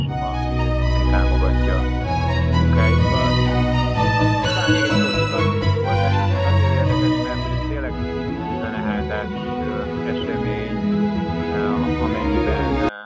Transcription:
0.09 double bass section B1, cello section B2, violin section D#4 D#5 F#5, viola section D#5
0.34 violin section G#5
0.59 violin section A#5
0.83 violin section B5
1.07 viola section B4, violin section G#5
1.55 violin section D#5
1.80 violin section F#5
2.05 double bass section E1, cello section E2, violin section E4 B4 G#5, viola section C#5
2.28 violin section A#5
2.53 viola section B4, violin section B5
2.77 violin section C#6
3.00 double bass section B1, cello section B2, violin section D#4 B5, viola section D#5
3.48 viola section D#5, violin section F#5
3.73 violin section A#5
3.96 double bass section A1, cello section A2, violin section D#4 B4 A5
4.19 double bass section A1, cello section A2, violin section D#4 B4
4.42 double bass section A1, cello section A2, violin section D#4 B4 F#6, viola section C#5
4.51 violin section E6
4.57 violin section F#6
4.66 double bass section A1, cello section A2, violin section D#4 B4
4.90 double bass section G#1, cello section G#2, violin section E4 B4 E6, viola section B4
5.13 double bass section G#1, cello section G#2, violin section E4 B4
5.37 double bass section G1, cello section G2, violin section E4 B4 C#6, viola section A#4
5.61 double bass section G1, cello section G2, violin section E4 B4 B5
5.85 double bass section G1, cello section G2, violin section F4 B4 G5, viola section B4
6.12 violin section A5
6.34 double bass section F#1, cello section F#2, violin section E4 C#5 A#5, viola section C#5
6.85 double bass section B1, cello section B2, violin section D#4 B4 B5, viola section D#5
7.37 violin section E4
7.62 violin section D#4
7.87 double bass section E2, cello section B3, viola section B3 B4, violin section G#4 E5
8.00 double bass section E2, viola section E4
8.12 double bass section E2, viola section G#4
8.25 double bass section E2, cello section C#4, viola section E4
8.37 double bass section E2, cello section B3, viola section E4 C#5, violin section A4 F#5
8.49 double bass section E2, viola section F#4
8.61 double bass section E2, viola section A4
8.73 double bass section E2, cello section A3, viola section F#4
8.85 double bass section D#2, cello section G#3, viola section D#4 B4, violin section B4
8.98 double bass section D#2, viola section F#4
9.10 double bass section D#2, viola section A4
9.23 double bass section D#2, cello section F#3, viola section F#4
9.34 double bass section D#2, cello section B3, viola section D#4, violin section F#4
9.47 double bass section D#2, viola section F#4
9.59 double bass section D#2, viola section A4
9.71 double bass section D#2, viola section F#4
9.82 double bass section E2, cello section B3, viola section B3, violin section G#4 E5
9.95 double bass section E2, viola section E4
10.07 double bass section E2, viola section G#4
10.19 double bass section E2, cello section C#4, viola section E4
10.31 double bass section B1, cello section B3, viola section B3, violin section D#5
10.44 double bass section B1, viola section D#4
10.56 double bass section B1, viola section F#4
10.67 double bass section B1, cello section A3, viola section D#4
10.78 double bass section E2, cello section G#3, viola section B3 B4, violin section E5
10.91 double bass section E2, viola section E4
11.02 double bass section E2, viola section G#4
11.14 double bass section E2, cello section F#3, viola section E4
11.25 double bass section E2, cello section B3, viola section B3, violin section G#4
11.38 double bass section E2, viola section E4
11.50 double bass section E2, viola section G#4
11.62 double bass section E2, viola section E4
11.74 double bass section D#2, viola section B3, cello section D#4, violin section B4 F#5
11.86 double bass section D#2, viola section D#4
11.98 double bass section D#2, viola section F#4
12.10 double bass section D#2, viola section D#4, cello section F4
12.21 double bass section C#2, viola section C#4 C#5, cello section D#4, violin section A#4 F5
12.34 double bass section C#2, viola section F4
12.46 double bass section C#2, viola section G#4
12.58 double bass section C#2, cello section C#4, viola section F4
12.70 double bass section B1, viola section C#4, cello section D#4, violin section G#4
12.83 double bass section B1, viola section F4

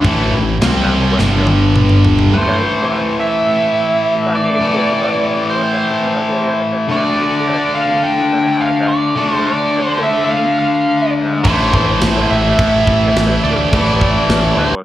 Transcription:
0.04 picked electric bass A1, overdriven electric guitar A2 E3 A3, kick, crash
0.33 picked electric bass A1, overdriven electric guitar A2 E3
0.61 picked electric bass C2, overdriven electric guitar C3 G3 C4, snare, crash
1.18 picked electric bass G1, overdriven electric guitar G2 D3 G3, snare
1.47 high tom
1.76 mid tom
1.89 mid tom
2.05 floor tom
2.19 floor tom
2.32 overdriven electric guitar A2 E3 A3, lead electric guitar C5
3.20 lead electric guitar E5
4.35 lead electric guitar D5
4.60 overdriven electric guitar A2 E3 A3
5.50 lead electric guitar C5
6.88 overdriven electric guitar D3 A3 D4, lead electric guitar D5
7.75 lead electric guitar F5
8.03 lead electric guitar G5
8.61 lead electric guitar F5
8.88 lead electric guitar D5
9.16 overdriven electric guitar D3 A3 D4
9.34 lead electric guitar C5
9.46 lead electric guitar D5
9.87 lead electric guitar C5
10.03 lead electric guitar E5
10.25 lead electric guitar E5
10.31 lead electric guitar F5
10.59 lead electric guitar F5
11.44 picked electric bass A1, overdriven electric guitar A2 E3 A3, lead electric guitar C5, kick, crash
11.73 picked electric bass A1, kick
12.01 picked electric bass A1, snare, crash
12.30 picked electric bass A1, lead electric guitar E5
12.59 picked electric bass A1, kick, crash
12.87 picked electric bass A1, kick
13.16 picked electric bass A1, snare, crash
13.44 picked electric bass D2, distorted electric guitar E3 A3, lead electric guitar D5
13.48 distorted electric guitar A2
13.72 picked electric bass A1, overdriven electric guitar A2 E3 A3, kick, crash
14.01 kick
14.29 picked electric bass A1, snare, crash
14.57 picked electric bass D2, lead electric guitar C5

